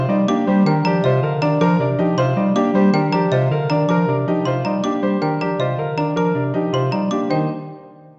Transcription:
Already playing: F4 C5 C6
0.08 G3 D#4 D5
0.28 A#3 D4 G4 D6
0.47 G3 G4 C5
0.66 D#3 D4 A#4 G5
0.84 F3 G4 D5 A#5
1.03 C3 F4 C5 D#5
1.22 D3 A#4 F5
1.42 D#3 D4 D5 A#5
1.61 F3 A#4 D6
1.79 C3 D4 D5
1.98 F3 D#4 G4
2.17 C3 F4 C5 C6
2.36 G3 D#4 D5
2.55 A#3 D4 G4 D6
2.74 G3 G4 C5
2.92 D#3 D4 A#4 G5
3.12 F3 G4 D5 A#5
3.31 C3 F4 C5 D#5
3.51 D3 A#4 F5
3.70 D#3 D4 D5 A#5
3.88 F3 A#4 D6
4.08 C3 D4 D5
4.27 F3 D#4 G4
4.45 C3 F4 C5 C6
4.65 G3 D#4 D5 A#5
4.83 A#3 D4 G4 D6
5.02 G3 G4 C5
5.22 D#3 D4 A#4 G5
5.41 F3 G4 D5 A#5
5.59 C3 F4 C5 D#5
5.77 D3 A#4 F5
5.96 D#3 D4 D5 A#5
6.16 F3 A#4 D6
6.35 C3 D4 D5
6.54 F3 D#4 G4
6.73 C3 F4 C5 C6
6.91 G3 D#4 D5 A#5
7.11 A#3 D4 G4 D6
7.30 D#3 D#4 C5 G5

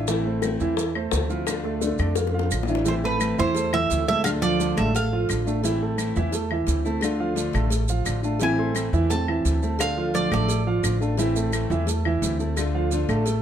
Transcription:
Already playing: A1
0.08 E3 A3 C4 E4 E5, high bongo, maracas
0.25 A3 A4 C5
0.42 E3 A3 C4 E4, high bongo, claves, maracas
0.60 E2 E3 E4 E5, maracas
0.77 muted steel-string acoustic guitar stroke, high bongo, maracas
0.95 A3 A4 C5, claves
1.11 D2 E3 A3 C4 E4 A4 C5, high bongo, low bongo, maracas
1.29 F3 A3 C4 E4 F4 F5, maracas
1.47 D3 A3 D4 F4, high bongo, claves, maracas
1.64 A3 A4 D5, high bongo
1.81 D3 A3 D4 F4, high bongo, maracas
1.98 F2 A3 A4 D5, high bongo, claves, maracas
2.16 F3 F4 F5, muted steel-string acoustic guitar stroke, high bongo, maracas
2.27 high bongo
2.34 F3 F4 F5
2.39 high bongo
2.50 A1 D3 A3 D4 F4, claves, maracas
2.63 low bongo
2.68 E3 A3 D4 E4 F4 E5, maracas
2.75 low bongo
2.84 E3 A3 C4 E4 C5 E5, cowbell, maracas
3.04 E3 A3 A4 B4 A5
3.20 E3 A3 C4 E4, cowbell, claves, maracas
3.38 E2 E3 E4 C5 E5, maracas
3.55 A3 A4 A5, muted steel-string acoustic guitar stroke, cowbell, maracas
3.73 E3 A3 E4 E5, claves
3.90 D2 E3 A3 C4 E4, cowbell, maracas
4.07 G#3 A3 C4 E4 A4 E5 A5, maracas
4.24 D3 A3 D4 F4 F5, cowbell, claves, maracas
4.42 F3 F4 D5 F5, maracas
4.59 D3 A3 D4 F4, cowbell, maracas
4.77 A1 G#3 A3 A4 E5 A5, cowbell, claves, maracas
4.94 A3 F5, muted steel-string acoustic guitar stroke, cowbell, maracas
5.12 F3 F4 F5
5.28 A1 D3 A3 D4 F4, cowbell, claves, maracas
5.45 A3 D4 F4 A4 A5, maracas
5.63 E3 A3 C4 E4 E5, cowbell, maracas
5.82 A3 A4 A5
5.97 E3 A3 C4 E4, cowbell, claves, maracas
6.16 E2 E3 E4 E5, maracas
6.32 A3 A4 A5, muted steel-string acoustic guitar stroke, cowbell, maracas
6.51 E3 E4 E5, claves
6.67 D2 E3 A3 C4 E4, cowbell, maracas
6.85 A3 C4 E4 A4 A5, maracas
7.01 D3 A3 D4 F4, cowbell, claves, maracas
7.20 F3 F4 F5
7.35 D3 A3 D4 F4, cowbell, maracas
7.53 A1 A3 A4 A5, cowbell, claves, maracas
7.70 muted steel-string acoustic guitar stroke, cowbell, maracas
7.88 F3 F4 F5, maracas
8.05 A1 D3 A3 D4 F4, cowbell, claves, maracas
8.23 A3 D4 F4 A4 A5, maracas
8.40 E3 A3 C4 E4 E5 G#5, cowbell, maracas
8.59 A3 A4 C6
8.74 E3 A3 C4 E4, cowbell, claves, maracas
8.93 E2 E3 E4 E5, maracas
9.09 A3 C4 A4 A5, muted steel-string acoustic guitar stroke, cowbell, maracas
9.28 E3 E4 E5, claves
9.44 D2 E3 A3 C4 E4, cowbell, maracas
9.62 A3 C4 E4 A4 A5, maracas
9.79 D3 A3 D4 F4 F5, cowbell, claves, maracas
9.97 F3 F4 F5
10.14 D3 F3 A3 D4 F4 D5, cowbell, maracas
10.32 A1 F3 A3 A4 D5 A5, cowbell, claves, maracas
10.49 muted steel-string acoustic guitar stroke, cowbell, maracas
10.67 F3 F4 F5
10.83 A1 D3 A3 D4 F4, cowbell, claves, maracas
11.01 A3 D4 F4 A4 A5, maracas
11.17 E3 A3 C4 E4 E5, cowbell, maracas
11.36 A3 A4 A5, maracas
11.52 E3 A3 C4 E4, cowbell, claves, maracas
11.70 E2 E3 E4 E5, maracas
11.86 A3 A4 A5, muted steel-string acoustic guitar stroke, cowbell, maracas
12.05 E3 E4 E5, claves
12.22 D2 E3 A3 C4 E4, cowbell, maracas
12.39 A3 C4 E4 A4 A5, maracas
12.57 D3 A3 D4 F4, cowbell, claves, maracas
12.74 F3 F4 F5
12.91 D3 A3 D4 F4, cowbell, maracas
13.09 A1 A3 A4 A5, cowbell, claves, maracas
13.26 muted steel-string acoustic guitar stroke, cowbell, maracas

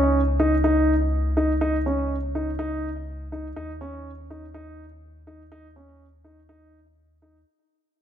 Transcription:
Already playing: C#2 C#4
0.40 D#4
0.64 D#4
1.37 D#4
1.61 D#4
1.86 C#4
2.35 D#4
2.59 D#4
3.32 D#4
3.56 D#2 D#4
3.81 C#4
4.30 D#4
4.54 D#4
5.27 D#4
5.52 D#4
5.76 C#4
6.24 D#4
6.49 D#4
7.22 D#4

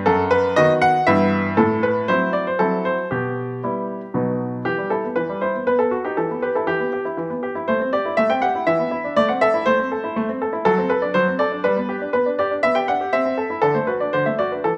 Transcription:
0.06 F#2 A4
0.31 B4
0.56 D#3 B3 F#4 D#5
0.82 F#5
1.07 G2 E3 B3 E4 E5
1.57 A2 A4
1.83 B4
2.08 F#3 C4 E4 C5
2.33 D5
2.47 C5
2.59 F#3 C4 E4 A4
2.85 C5
3.11 B2 G4
3.63 G3 B3 E4
4.14 B2 F#3 B3 D#4
4.65 E3 G4
4.78 G3
4.90 E4 A4
5.04 B3
5.16 E3 B4
5.29 G3
5.41 E4 C5
5.54 B3
5.67 B3 B4
5.79 B3 A4
5.91 F#4
6.05 D#4 G4
6.17 E3 A4
6.31 B3
6.42 G4 B4
6.55 E4 A4
6.67 E3 G4
6.80 B3
6.93 G4
7.05 E4
7.17 E3
7.30 B3
7.43 G4
7.55 E4
7.68 A3 C5
7.81 C4
7.93 G4 D5
8.05 E4
8.17 A3 E5
8.30 C4 G5
8.42 G4 F#5
8.55 E4
8.67 E3 E5
8.79 B3
8.91 E4
9.04 D4
9.16 A3 D5
9.29 C4 F#5
9.41 A4 E5
9.54 E4
9.66 A3 C5
9.79 C4
9.92 A4
10.04 E4
10.16 A3
10.29 C4
10.42 A4
10.53 E4
10.65 F#3 A4
10.78 C4
10.90 A4 B4
11.02 D4 D5
11.14 F#3 C5
11.28 C4
11.39 A4 D5
11.52 D4
11.64 G3 B4
11.77 B3
11.89 G4
12.01 D4
12.13 B3 B4
12.26 D4
12.39 G4 D5
12.51 D4
12.63 B3 E5
12.75 G4 G5
12.88 D4 F#5
13.01 G4
13.13 C4 E5
13.25 C4
13.38 A4
13.50 E4
13.62 D3 A4
13.74 A3 C5
13.87 F#4 B4
14.00 D4 D5
14.13 D3 C5
14.26 A3 E5
14.39 F#4 D5
14.52 D4 B4
14.64 E3 A4

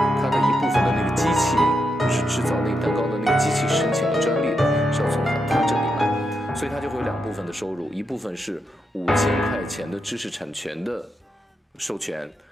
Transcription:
Already playing: C#1 C#2 C#3 G#3 G#4 G#5 B5
0.32 C#3 G#3 G#4 A#5
0.43 B5
0.53 A#5
0.63 F#5
0.74 B0 B1 G#5
1.17 D#3 B3 G#4
1.27 B5
1.36 A#5
1.57 D#3 B3 G#4 B5
2.00 B0 B1 D#5
2.43 D#3 B3 G#4
2.86 D#3 B3 G#4
3.26 C#1 C#2 F#5
3.70 E3 A#3 A#4 E5
3.81 D#5
3.92 C#5
4.03 E5
4.14 E3 A#3 A#4 D#5
4.25 E5
4.36 C#5
4.47 D#5
4.58 D1 D2 D5
5.04 F3 B3 G#4
5.26 F5
5.51 D#1 D#2 D#3 C#4 A#4 G5
5.63 A#5
5.76 G#5
5.88 A#5
6.00 G#2 B3 G#4 G#5
6.49 D#2
7.01 G#1
9.08 G#1 D#2 G#3 B3 D#4 G#4

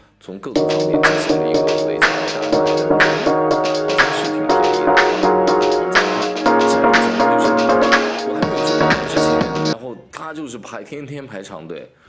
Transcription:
0.56 D#3 D#4 F#4 A#4 C#5, closed hi-hat
0.69 snare
0.76 C#5, closed hi-hat
0.84 G#4
0.94 D#3 D#4 F#4 A#4 C#5
0.98 F5
1.04 snare, clap, closed hi-hat
1.29 D#3 D#4 F#4 A#4 C#5, closed hi-hat
1.54 D#3 D#4 F#4 A#4 C#5, closed hi-hat
1.67 snare
1.78 closed hi-hat
2.03 snare, clap, closed hi-hat
2.28 snare, closed hi-hat
2.41 snare
2.52 D#3 D#4 F#4 A#4 C#5, closed hi-hat
2.66 snare
2.77 closed hi-hat
2.90 D#3 D#4 F#4 A#4 C#5
3.01 snare, clap, closed hi-hat
3.26 D#3 D#4 F#4 A#4 C#5, closed hi-hat
3.51 D#3 D#4 F#4 A#4 C#5, closed hi-hat
3.64 snare
3.75 closed hi-hat
3.88 snare
3.99 snare, clap, closed hi-hat
4.24 closed hi-hat
4.49 F#3 F4 F#4 G#4 A#4, closed hi-hat
4.63 snare
4.74 closed hi-hat
4.87 F#3 F4 F#4 G#4 A#4
4.98 snare, clap, closed hi-hat
5.23 F#3 F4 F#4 G#4 A#4, closed hi-hat
5.47 F#3 F4 F#4 G#4 A#4, closed hi-hat
5.61 snare
5.72 closed hi-hat
5.96 snare, clap, closed hi-hat
6.21 A#3, snare, closed hi-hat
6.35 snare
6.46 A#2 C#4 F4 G#4 A#4, closed hi-hat
6.60 snare
6.70 closed hi-hat
6.84 A#2 C#4 F4 G#4 A#4
6.94 snare, clap, closed hi-hat
7.20 A#2 C#4 F4 G#4 A#4, closed hi-hat
7.44 A#2 C#4 F4 G#4 A#4, closed hi-hat
7.57 snare
7.69 A#2 C#4 F4 G#4 C5, closed hi-hat
7.82 A#2 C#4 F4 G#4 C#5, snare
7.93 snare, clap, closed hi-hat
8.19 closed hi-hat
8.42 D#2 D#3 D#4 F#4 A#4 C#5, kick, closed hi-hat, tambourine
8.56 snare, tambourine
8.67 closed hi-hat, tambourine
8.80 D#2 D#3 D#4 F#4 A#4 C#5, tambourine
8.91 kick, snare, clap, closed hi-hat, tambourine
9.16 D#2 D#3 D#4 F#4 A#4 C#5, closed hi-hat, tambourine
9.30 tambourine
9.41 D#3 D#4 F#4 A#4 C#5, kick, closed hi-hat, tambourine
9.54 D#2, snare
9.65 closed hi-hat, tambourine

